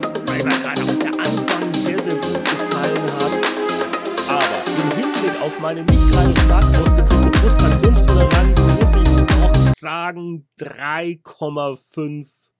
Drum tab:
CC |----------------|----------------|----------------|x---------------|
HH |xxoxxxooxxoxoxox|xxoxxxooxxoxxxox|xxoxxxooxxox----|xxoxxxooxxoxxxox|
CP |----x-----x-x---|----x-------x---|----x-----x-----|----x-------x---|
SD |-r--r--r--r--r--|r--r--r--r--r--r|--r--r--r--r----|r----r----r----r|
BD |o---o---o---o---|o---o---o---o---|o---o---o-------|o---o---o---o---|

CC |----------------|
HH |xxoxxxooxxoxoxox|
CP |----x-------x---|
SD |----r----r----r-|
BD |o---o---o---o---|